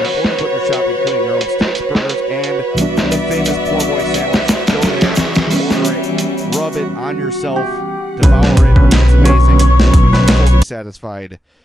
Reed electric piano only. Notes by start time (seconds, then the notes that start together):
Already playing: D3 F#3 B3 C#4
2.74 C2 E3 G3
2.80 B3 D4
5.47 E3 G3
5.52 B3 C#4
8.22 D3 F#3 B3 C#4
8.75 D3 F#3 B3 C#4
9.22 D3 F#3
9.27 B3 C#4